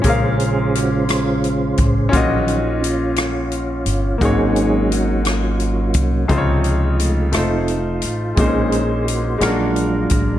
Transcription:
<<
  \new Staff \with { instrumentName = "Grand piano" } { \time 6/8 \key bes \minor \tempo 4. = 58 <des' aes' bes' f''>2. | <des' f' ges' ees''>2. | <bes ges' aes' des''>2. | <c ees' f' c'' des''>4. <a ees' f' c''>4. |
<aes c' des' ees' c''>4. <aes des' d' ges' bes'>4. | }
  \new Staff \with { instrumentName = "Grand piano" } { \clef bass \time 6/8 \key bes \minor bes,4. r4. | bes,4. r4. | aes,4. r4. | des4. r4. |
bes,4. bes4. | }
  \new Staff \with { instrumentName = "Tonewheel organ" } { \time 6/8 \key bes \minor << { aes'4 ges'8 f'4 r8 | r8 ees'8 f'2 | aes'4 ges'8 f'4 r8 | r8 ees'8 f'2 |
aes'4 ges'8 f'4 r8 | } \\ { <des' f'>4. <aes des'>4. | r4 des'2 | ees'4. <bes des'>4. | r4 a2 |
<bes des'>4. r4. | } >> }
  \new Staff \with { instrumentName = "Tonewheel organ" } { \time 6/8 \key bes \minor <des aes c''>2. | <ees ges des'>8 r2 r8 | <ges bes des'>2. | <f aes ees'>4. <a c' ees'>8 r4 |
<aes ees' c''>8 r4 <ges aes d'>4. | }
  \new Staff \with { instrumentName = "Upright bass" } { \clef bass \time 6/8 \key bes \minor bes,,2~ bes,,8 a,,8 | bes,,2~ bes,,8 g,,8 | aes,,2~ aes,,8 c,8 | des,4. f,,4 a,,8 |
bes,,4. bes,,4 a,,8 | }
  \new DrumStaff \with { instrumentName = "Drums" } \drummode { \time 6/8 <hh bd>8 hh8 <hh ss>8 <hh ss>8 hh8 <hh bd>8 | <hh bd>8 hh8 hh8 <hh ss>8 hh8 hh8 | <hh bd>8 hh8 hh8 <hh ss>8 hh8 <hh bd>8 | <hh bd>8 hh8 hh8 <hh ss>8 hh8 hh8 |
<hh bd>8 hh8 hh8 <hh ss>8 hh8 <hh bd>8 | }
>>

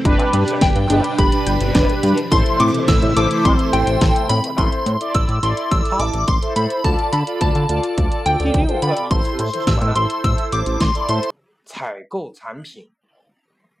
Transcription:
<<
  \new Staff \with { instrumentName = "Synth bell" } { \time 4/4 \key a \minor \tempo 4 = 106 r4 g''4 b''2 | c'''8 d'''8 e'''8 d'''8 c'''8 g''4 b''8 | c'''4 e'''8 c'''8 e'''8 d'''8 c'''8 b''8 | a''8 b''8 a''4. g''4 b''8 |
c'''4 e'''8 c'''8 e'''8 d'''8 c'''8 c'''8 | }
  \new Staff \with { instrumentName = "Analog polysynth" } { \time 4/4 \key a \minor <d' g' b'>4~ <d' g' b'>16 r16 <d' g' b'>8. <d' g' b'>4. r16 | <e' a' c''>4~ <e' a' c''>16 r16 <e' a' c''>16 <e' a' c''>4.~ <e' a' c''>16 r8 | <e' a' c''>8. <e' a' d''>8. <e' a' d''>4. r16 <e' a' c''>16 <e' a' c''>8 | <f' a' d''>8. <f' a' d''>8. <f' a' d''>4. r16 <f' a' c''>16 <f' a' d''>8 |
<e' a' c''>8. <e' a' c''>8. <e' a' c''>4. r16 <e' a' d''>16 <e' a' c''>8 | }
  \new Staff \with { instrumentName = "Synth pluck" } { \time 4/4 \key a \minor d'8 g'8 r8 d'8 g'8 g''8 d'8 g'8 | a'8 c'8 e'8 a'8 c'8 e'8 a'8 c'8 | r1 | r1 |
r1 | }
  \new Staff \with { instrumentName = "String machine" } { \clef bass \time 4/4 \key a \minor << { <g d'>1 | <c e a e'>1 | r1 | r1 |
r1 | } \\ { b,1~ | b,1 | r1 | r1 |
r1 | } >> }
  \new Staff \with { instrumentName = "Analog synth bass" } { \clef bass \time 4/4 \key a \minor g,,16 r16 g,16 r16 g,,16 g,16 g,,16 r16 g,,16 r16 g,,16 g,,16 g,,16 r16 g,16 r16 | a,,16 r16 a,16 r16 a,,16 a,16 a,,16 r16 a,,16 r16 a,,16 a,,16 a,,16 r16 a,16 r16 | a,,16 r16 a,16 r16 a,,16 a,16 a,,16 r16 a,,16 r16 a,,16 a,,16 a,,16 r16 a,16 r16 | d,16 r16 d16 r16 d,16 d16 d,16 r16 d,16 r16 d,16 d,16 d,16 r16 d16 r16 |
a,,16 r16 a,16 r16 a,,16 a,16 a,,16 r16 a,,16 r16 a,,16 a,,16 a,,16 r16 a,16 r16 | }
  \new DrumStaff \with { instrumentName = "Drums" } \drummode { \time 4/4 <hh bd>16 hh16 hh16 hh16 <hh bd sn>16 hh16 hh16 hh16 <hh bd>16 hh16 hh16 hh16 <hh bd sn>16 hh16 hh16 hh16 | <hh bd>16 hh16 hh16 hh16 <hh bd sn>16 hh16 hh16 hh16 <hh bd>16 hh16 hh16 hh16 <hh bd sn>16 hh16 hh16 hh16 | <hh bd>16 hh16 hh16 hh16 <hh bd>16 hh16 hh16 hh16 <hh bd>16 hh16 hh16 hh16 <hh bd>16 hh16 hh16 hh16 | <hh bd>16 hh16 hh16 hh16 <hh bd>16 hh16 hh16 hh16 <hh bd>16 hh16 hh16 hh16 <hh bd>16 hh16 hh16 hh16 |
<hh bd>16 hh16 hh16 hh16 <hh bd sn>16 hh16 hh16 hh16 <hh bd>16 hh16 hh16 hh16 <hh bd sn>16 hh16 hh16 hh16 | }
>>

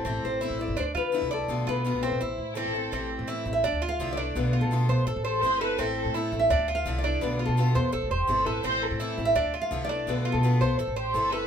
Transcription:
<<
  \new Staff \with { instrumentName = "Nylon-string guitar" } { \time 4/4 \key a \minor \tempo 4 = 168 a'8 c''4 d''8 c''8 b'4 a'8~ | a'8 b'4 c''4. r4 | r4 \tuplet 3/2 { r4 e''8~ e''4 f''8~ f''8 d''4 } | \tuplet 3/2 { b'4 a'8~ } a'8 c''4. r4 |
r4 \tuplet 3/2 { r4 e''8~ e''4 f''8~ f''8 d''4 } | \tuplet 3/2 { b'4 a'8~ } a'8 c''4. r4 | r4 \tuplet 3/2 { r4 e''8~ e''4 f''8~ f''8 d''4 } | \tuplet 3/2 { b'4 a'8~ } a'8 c''4. r4 | }
  \new Staff \with { instrumentName = "Violin section" } { \time 4/4 \key a \minor r1 | r2 r8 e'8 a'4 | r1 | r2 r8 a'8 c''8 b'8 |
a'8 a'4 r2 r8 | r2 r8 g'8 a'8 b'8 | c''8 a'4 r2 r8 | r2 r8 g'8 a'8 b'8 | }
  \new Staff \with { instrumentName = "Cuban tres" } { \time 4/4 \key a \minor c'4 e'4 d'8 f'4 d''8~ | d''8 f'4 c'8 e'4 c'4 | c'4 e'4 d'8 f'4 d'8~ | d'8 f'4 c''8 a'8 c''4 a'8 |
c'4 e'4 d'8 f'4 d'8~ | d'8 f'4 c''8 a'8 c''4 a'8 | c'4 e'4 d'8 f'4 d'8~ | d'8 f'4 c''8 a'8 c''4 a'8 | }
  \new Staff \with { instrumentName = "Steel-string acoustic guitar" } { \time 4/4 \key a \minor <e a c' e'>4 <e a c' e'>8 <a c' e'>8 r4 <d f a d' e'>8 <a d' e'>8 | <b, d a b f'>4 <b, d a b f'>8 <a b f'>8 r4 <e a c' e'>8 <a c' e'>8 | <e a c' e'>4 <e a c' e'>8 <a c' e'>8 r4 <d f a d' e'>8 <a d' e'>8 | <b, d a b f'>4 <b, d a b f'>8 <a b f'>8 r4 <e a c' e'>8 <a c' e'>8 |
<e a c' e'>4 <e a c' e'>8 <a c' e'>8 r4 <d f a d' e'>8 <a d' e'>8 | <b, d a b f'>4 <b, d a b f'>8 <a b f'>8 r4 <e a c' e'>8 <a c' e'>8 | <e a c' e'>4 <e a c' e'>8 <a c' e'>8 r4 <d f a d' e'>8 <a d' e'>8 | <b, d a b f'>4 <b, d a b f'>8 <a b f'>8 r4 <e a c' e'>8 <a c' e'>8 | }
  \new Staff \with { instrumentName = "Upright bass" } { \clef bass \time 4/4 \key a \minor a,,8 a,,8. a,,8 g,,16 d,8 d8. c,8. | b,,8 b,,8. b,,8 b,,16 a,,8 a,8. a,,8. | a,,8. a,8. a,,8 d,16 d,8. c,4 | b,,8. b,8. b,,8 a,,16 a,,8. g,,4 |
a,,8. a,8. a,,8 d,16 d,8. c,4 | b,,8. b,8. e,8 a,,16 a,,16 e,,8 g,,8 a,,8 | a,,8. a,8. a,,8 d,16 d,8. c,4 | b,,8. b,8. b,,8 a,,16 a,,8. g,,4 | }
>>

